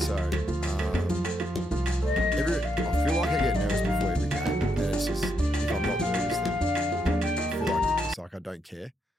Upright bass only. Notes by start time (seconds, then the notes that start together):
Already playing: D2
0.48 D2
0.93 F2
1.71 C2
2.17 A#1
2.92 D2
3.38 A1
4.15 D2
4.61 G1
5.38 D2
5.85 A#1
6.61 F2
7.05 D#2
7.82 A#1